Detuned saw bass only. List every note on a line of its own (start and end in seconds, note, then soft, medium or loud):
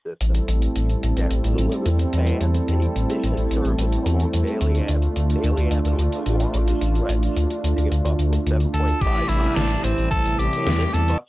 0.21 0.40 A1 loud
0.48 0.68 A1 loud
0.76 0.95 A1 medium
1.03 1.13 A1 loud
1.17 1.27 A1 medium
1.31 1.41 A1 medium
1.45 1.54 A1 loud
1.58 1.68 A1 loud
1.86 2.05 E2 medium
2.13 2.33 E2 loud
2.41 2.60 E2 medium
2.68 2.88 E2 loud
2.96 3.06 A1 loud
3.24 3.33 A1 medium
3.37 3.47 A1 medium
3.51 3.61 A1 medium
3.65 3.75 A1 medium
3.78 3.98 A1 medium
4.06 4.26 E2 medium
4.34 4.43 E2 medium
4.61 4.81 D2 loud
4.89 5.08 D2 loud
5.16 5.36 D2 medium
5.44 5.53 D2 loud
5.58 5.67 D2 medium
5.71 5.81 D2 medium
5.85 5.95 D2 loud
5.98 6.08 D2 loud
6.26 6.46 A1 loud
6.54 6.73 A1 loud
6.81 7.01 A1 medium
7.09 7.28 A1 loud
7.36 7.46 D2 loud
7.64 7.74 D2 medium
7.78 7.87 D2 medium
7.92 8.01 D2 medium
8.05 8.15 D2 medium
8.19 8.38 D2 medium
8.46 8.66 D2 medium
8.74 8.93 D2 loud
9.01 9.21 A1 loud
9.29 9.48 A1 loud
9.56 9.76 A1 medium
9.84 9.94 A1 loud
9.98 10.07 A1 loud
10.12 10.21 A1 medium
10.25 10.35 A1 loud
10.39 10.49 A1 loud
10.66 10.86 E2 loud
10.94 11.14 E2 loud